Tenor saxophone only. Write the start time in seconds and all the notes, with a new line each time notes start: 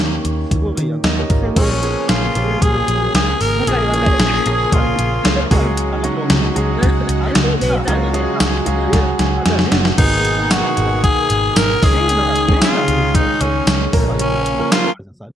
Already playing: A#3
1.57 C#4
2.09 F4
2.62 G#4
3.15 G#4
3.41 A#4
3.68 G#4
4.74 F4
9.98 D#4
10.51 F#4
11.04 G#4
11.57 A#4
11.84 G#4
12.63 F4
13.15 D#4
13.42 C#4
14.20 C#4
14.73 F4